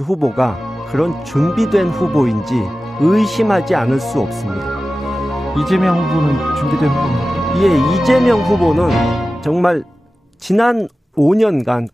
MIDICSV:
0, 0, Header, 1, 8, 480
1, 0, Start_track
1, 0, Key_signature, -5, "minor"
1, 0, Tempo, 544465
1, 196, Time_signature, 4, 2, 24, 8
1, 2113, Tempo, 529568
1, 5953, Tempo, 566572
1, 9754, End_track
2, 0, Start_track
2, 0, Title_t, "Flute section"
2, 0, Program_c, 0, 73
2, 203, Note_on_c, 0, 89, 58
2, 426, Note_off_c, 0, 89, 0
2, 443, Note_on_c, 0, 85, 53
2, 681, Note_on_c, 0, 84, 53
2, 683, Note_off_c, 0, 85, 0
2, 736, Note_off_c, 0, 84, 0
2, 911, Note_on_c, 0, 82, 48
2, 1153, Note_off_c, 0, 82, 0
2, 1162, Note_on_c, 0, 87, 62
2, 1513, Note_off_c, 0, 87, 0
2, 1524, Note_on_c, 0, 85, 53
2, 1877, Note_off_c, 0, 85, 0
2, 1884, Note_on_c, 0, 84, 58
2, 2115, Note_on_c, 0, 82, 68
2, 2117, Note_off_c, 0, 84, 0
2, 2355, Note_off_c, 0, 82, 0
2, 2355, Note_on_c, 0, 85, 64
2, 2590, Note_on_c, 0, 84, 62
2, 2593, Note_off_c, 0, 85, 0
2, 2940, Note_off_c, 0, 84, 0
2, 2955, Note_on_c, 0, 82, 64
2, 3068, Note_off_c, 0, 82, 0
2, 3073, Note_on_c, 0, 80, 72
2, 3305, Note_on_c, 0, 78, 62
2, 3308, Note_off_c, 0, 80, 0
2, 3360, Note_off_c, 0, 78, 0
2, 3552, Note_on_c, 0, 77, 71
2, 4012, Note_off_c, 0, 77, 0
2, 4012, Note_on_c, 0, 89, 86
2, 4253, Note_off_c, 0, 89, 0
2, 4254, Note_on_c, 0, 85, 79
2, 4494, Note_off_c, 0, 85, 0
2, 4507, Note_on_c, 0, 84, 77
2, 4737, Note_off_c, 0, 84, 0
2, 4748, Note_on_c, 0, 82, 82
2, 4978, Note_on_c, 0, 87, 98
2, 4979, Note_off_c, 0, 82, 0
2, 5341, Note_on_c, 0, 85, 83
2, 5342, Note_off_c, 0, 87, 0
2, 5698, Note_off_c, 0, 85, 0
2, 5712, Note_on_c, 0, 87, 91
2, 5948, Note_on_c, 0, 85, 103
2, 5950, Note_off_c, 0, 87, 0
2, 6184, Note_off_c, 0, 85, 0
2, 6192, Note_on_c, 0, 84, 96
2, 6306, Note_off_c, 0, 84, 0
2, 6308, Note_on_c, 0, 82, 87
2, 6417, Note_on_c, 0, 85, 100
2, 6423, Note_off_c, 0, 82, 0
2, 6893, Note_off_c, 0, 85, 0
2, 6896, Note_on_c, 0, 84, 106
2, 7133, Note_on_c, 0, 82, 92
2, 7134, Note_off_c, 0, 84, 0
2, 7376, Note_off_c, 0, 82, 0
2, 7388, Note_on_c, 0, 81, 79
2, 7879, Note_off_c, 0, 81, 0
2, 7881, Note_on_c, 0, 82, 97
2, 8146, Note_off_c, 0, 82, 0
2, 9754, End_track
3, 0, Start_track
3, 0, Title_t, "Violin section"
3, 0, Program_c, 1, 48
3, 189, Note_on_c, 1, 73, 36
3, 1127, Note_off_c, 1, 73, 0
3, 1165, Note_on_c, 1, 72, 37
3, 2112, Note_off_c, 1, 72, 0
3, 2116, Note_on_c, 1, 73, 47
3, 4943, Note_off_c, 1, 73, 0
3, 4982, Note_on_c, 1, 72, 63
3, 5955, Note_off_c, 1, 72, 0
3, 5955, Note_on_c, 1, 73, 69
3, 6877, Note_off_c, 1, 73, 0
3, 6892, Note_on_c, 1, 75, 67
3, 7691, Note_off_c, 1, 75, 0
3, 7878, Note_on_c, 1, 77, 74
3, 8145, Note_off_c, 1, 77, 0
3, 9754, End_track
4, 0, Start_track
4, 0, Title_t, "Violin section"
4, 0, Program_c, 2, 48
4, 196, Note_on_c, 2, 58, 39
4, 309, Note_off_c, 2, 58, 0
4, 317, Note_on_c, 2, 61, 36
4, 432, Note_on_c, 2, 65, 37
4, 439, Note_off_c, 2, 61, 0
4, 548, Note_on_c, 2, 61, 37
4, 557, Note_off_c, 2, 65, 0
4, 675, Note_off_c, 2, 61, 0
4, 679, Note_on_c, 2, 58, 35
4, 801, Note_off_c, 2, 58, 0
4, 809, Note_on_c, 2, 61, 35
4, 920, Note_on_c, 2, 65, 35
4, 927, Note_off_c, 2, 61, 0
4, 1043, Note_off_c, 2, 65, 0
4, 1043, Note_on_c, 2, 61, 35
4, 1164, Note_off_c, 2, 61, 0
4, 1165, Note_on_c, 2, 57, 40
4, 1276, Note_off_c, 2, 57, 0
4, 1290, Note_on_c, 2, 60, 38
4, 1404, Note_on_c, 2, 63, 37
4, 1406, Note_off_c, 2, 60, 0
4, 1522, Note_off_c, 2, 63, 0
4, 1524, Note_on_c, 2, 65, 34
4, 1641, Note_off_c, 2, 65, 0
4, 1649, Note_on_c, 2, 63, 38
4, 1762, Note_off_c, 2, 63, 0
4, 1762, Note_on_c, 2, 60, 37
4, 1876, Note_on_c, 2, 57, 41
4, 1878, Note_off_c, 2, 60, 0
4, 1994, Note_off_c, 2, 57, 0
4, 2000, Note_on_c, 2, 60, 37
4, 2115, Note_off_c, 2, 60, 0
4, 2120, Note_on_c, 2, 58, 42
4, 2229, Note_off_c, 2, 58, 0
4, 2243, Note_on_c, 2, 61, 40
4, 2358, Note_off_c, 2, 61, 0
4, 2374, Note_on_c, 2, 65, 44
4, 2484, Note_off_c, 2, 65, 0
4, 2489, Note_on_c, 2, 61, 41
4, 2600, Note_off_c, 2, 61, 0
4, 2606, Note_on_c, 2, 58, 40
4, 2718, Note_off_c, 2, 58, 0
4, 2727, Note_on_c, 2, 61, 38
4, 2837, Note_off_c, 2, 61, 0
4, 2856, Note_on_c, 2, 65, 41
4, 2961, Note_off_c, 2, 65, 0
4, 2963, Note_on_c, 2, 61, 45
4, 3074, Note_off_c, 2, 61, 0
4, 3082, Note_on_c, 2, 58, 45
4, 3186, Note_off_c, 2, 58, 0
4, 3200, Note_on_c, 2, 61, 43
4, 3312, Note_off_c, 2, 61, 0
4, 3312, Note_on_c, 2, 65, 43
4, 3427, Note_off_c, 2, 65, 0
4, 3438, Note_on_c, 2, 61, 43
4, 3550, Note_off_c, 2, 61, 0
4, 3553, Note_on_c, 2, 58, 48
4, 3667, Note_off_c, 2, 58, 0
4, 3670, Note_on_c, 2, 61, 47
4, 3784, Note_off_c, 2, 61, 0
4, 3787, Note_on_c, 2, 65, 48
4, 3902, Note_off_c, 2, 65, 0
4, 3903, Note_on_c, 2, 61, 49
4, 4019, Note_off_c, 2, 61, 0
4, 4024, Note_on_c, 2, 56, 52
4, 4131, Note_off_c, 2, 56, 0
4, 4140, Note_on_c, 2, 61, 52
4, 4258, Note_off_c, 2, 61, 0
4, 4259, Note_on_c, 2, 65, 53
4, 4377, Note_off_c, 2, 65, 0
4, 4386, Note_on_c, 2, 61, 55
4, 4500, Note_off_c, 2, 61, 0
4, 4504, Note_on_c, 2, 56, 54
4, 4620, Note_off_c, 2, 56, 0
4, 4627, Note_on_c, 2, 61, 53
4, 4742, Note_off_c, 2, 61, 0
4, 4748, Note_on_c, 2, 65, 55
4, 4863, Note_off_c, 2, 65, 0
4, 4865, Note_on_c, 2, 61, 58
4, 4981, Note_off_c, 2, 61, 0
4, 4985, Note_on_c, 2, 60, 64
4, 5094, Note_off_c, 2, 60, 0
4, 5102, Note_on_c, 2, 63, 60
4, 5222, Note_off_c, 2, 63, 0
4, 5231, Note_on_c, 2, 66, 59
4, 5347, Note_off_c, 2, 66, 0
4, 5353, Note_on_c, 2, 63, 56
4, 5468, Note_off_c, 2, 63, 0
4, 5477, Note_on_c, 2, 60, 61
4, 5591, Note_off_c, 2, 60, 0
4, 5597, Note_on_c, 2, 63, 59
4, 5713, Note_off_c, 2, 63, 0
4, 5725, Note_on_c, 2, 66, 62
4, 5838, Note_off_c, 2, 66, 0
4, 5844, Note_on_c, 2, 63, 61
4, 5960, Note_off_c, 2, 63, 0
4, 5960, Note_on_c, 2, 58, 65
4, 6065, Note_off_c, 2, 58, 0
4, 6074, Note_on_c, 2, 61, 63
4, 6185, Note_on_c, 2, 65, 67
4, 6188, Note_off_c, 2, 61, 0
4, 6303, Note_off_c, 2, 65, 0
4, 6312, Note_on_c, 2, 61, 62
4, 6424, Note_on_c, 2, 58, 64
4, 6425, Note_off_c, 2, 61, 0
4, 6541, Note_off_c, 2, 58, 0
4, 6547, Note_on_c, 2, 61, 60
4, 6661, Note_off_c, 2, 61, 0
4, 6662, Note_on_c, 2, 65, 61
4, 6778, Note_off_c, 2, 65, 0
4, 6786, Note_on_c, 2, 61, 64
4, 6900, Note_off_c, 2, 61, 0
4, 6910, Note_on_c, 2, 57, 70
4, 7014, Note_off_c, 2, 57, 0
4, 7035, Note_on_c, 2, 60, 64
4, 7144, Note_off_c, 2, 60, 0
4, 7155, Note_on_c, 2, 63, 67
4, 7265, Note_off_c, 2, 63, 0
4, 7278, Note_on_c, 2, 65, 59
4, 7388, Note_off_c, 2, 65, 0
4, 7400, Note_on_c, 2, 63, 62
4, 7512, Note_off_c, 2, 63, 0
4, 7525, Note_on_c, 2, 60, 58
4, 7638, Note_off_c, 2, 60, 0
4, 7648, Note_on_c, 2, 57, 60
4, 7762, Note_off_c, 2, 57, 0
4, 7770, Note_on_c, 2, 60, 59
4, 7883, Note_off_c, 2, 60, 0
4, 7888, Note_on_c, 2, 65, 72
4, 8150, Note_off_c, 2, 65, 0
4, 9754, End_track
5, 0, Start_track
5, 0, Title_t, "Viola section"
5, 0, Program_c, 3, 48
5, 190, Note_on_c, 3, 58, 39
5, 1127, Note_off_c, 3, 58, 0
5, 1166, Note_on_c, 3, 60, 40
5, 2105, Note_on_c, 3, 58, 45
5, 2112, Note_off_c, 3, 60, 0
5, 3976, Note_off_c, 3, 58, 0
5, 4023, Note_on_c, 3, 56, 55
5, 4961, Note_off_c, 3, 56, 0
5, 4979, Note_on_c, 3, 60, 59
5, 5953, Note_off_c, 3, 60, 0
5, 5955, Note_on_c, 3, 58, 64
5, 6892, Note_on_c, 3, 60, 66
5, 6896, Note_off_c, 3, 58, 0
5, 7691, Note_off_c, 3, 60, 0
5, 7878, Note_on_c, 3, 61, 75
5, 8145, Note_off_c, 3, 61, 0
5, 9754, End_track
6, 0, Start_track
6, 0, Title_t, "Cello section"
6, 0, Program_c, 4, 48
6, 193, Note_on_c, 4, 46, 38
6, 1128, Note_off_c, 4, 46, 0
6, 1170, Note_on_c, 4, 45, 44
6, 2115, Note_off_c, 4, 45, 0
6, 2116, Note_on_c, 4, 46, 46
6, 3982, Note_off_c, 4, 46, 0
6, 4020, Note_on_c, 4, 37, 57
6, 4960, Note_off_c, 4, 37, 0
6, 4977, Note_on_c, 4, 39, 68
6, 5952, Note_off_c, 4, 39, 0
6, 5955, Note_on_c, 4, 41, 74
6, 7659, Note_off_c, 4, 41, 0
6, 7879, Note_on_c, 4, 46, 83
6, 8145, Note_off_c, 4, 46, 0
6, 9754, End_track
7, 0, Start_track
7, 0, Title_t, "Timpani"
7, 0, Program_c, 5, 47
7, 6902, Note_on_c, 5, 41, 33
7, 6960, Note_off_c, 5, 41, 0
7, 6971, Note_on_c, 5, 41, 31
7, 7028, Note_off_c, 5, 41, 0
7, 7040, Note_on_c, 5, 41, 39
7, 7090, Note_off_c, 5, 41, 0
7, 7100, Note_on_c, 5, 41, 43
7, 7159, Note_off_c, 5, 41, 0
7, 7170, Note_on_c, 5, 41, 45
7, 7228, Note_off_c, 5, 41, 0
7, 7244, Note_on_c, 5, 41, 48
7, 7299, Note_off_c, 5, 41, 0
7, 7308, Note_on_c, 5, 41, 47
7, 7365, Note_off_c, 5, 41, 0
7, 7378, Note_on_c, 5, 41, 54
7, 7428, Note_off_c, 5, 41, 0
7, 7438, Note_on_c, 5, 41, 55
7, 7499, Note_off_c, 5, 41, 0
7, 7512, Note_on_c, 5, 41, 59
7, 7571, Note_off_c, 5, 41, 0
7, 7583, Note_on_c, 5, 41, 69
7, 7639, Note_off_c, 5, 41, 0
7, 7649, Note_on_c, 5, 41, 76
7, 7710, Note_off_c, 5, 41, 0
7, 7724, Note_on_c, 5, 41, 90
7, 7781, Note_off_c, 5, 41, 0
7, 7794, Note_on_c, 5, 41, 94
7, 7850, Note_off_c, 5, 41, 0
7, 7884, Note_on_c, 5, 46, 90
7, 8103, Note_off_c, 5, 46, 0
7, 9754, End_track
8, 0, Start_track
8, 0, Title_t, "Double bass section"
8, 0, Program_c, 6, 48
8, 195, Note_on_c, 6, 34, 38
8, 1129, Note_off_c, 6, 34, 0
8, 1170, Note_on_c, 6, 33, 42
8, 2113, Note_on_c, 6, 34, 49
8, 2114, Note_off_c, 6, 33, 0
8, 3980, Note_off_c, 6, 34, 0
8, 4023, Note_on_c, 6, 37, 61
8, 4961, Note_off_c, 6, 37, 0
8, 4978, Note_on_c, 6, 39, 72
8, 5953, Note_off_c, 6, 39, 0
8, 5957, Note_on_c, 6, 29, 77
8, 7660, Note_off_c, 6, 29, 0
8, 7879, Note_on_c, 6, 34, 89
8, 8145, Note_off_c, 6, 34, 0
8, 9754, End_track
0, 0, End_of_file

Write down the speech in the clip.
후보가 그런 준비된 후보인지 의심하지 않을 수 없습니다. 이재명 후보는 준비된 후보입니까? 예, 이재명 후보는 정말 지난 5년간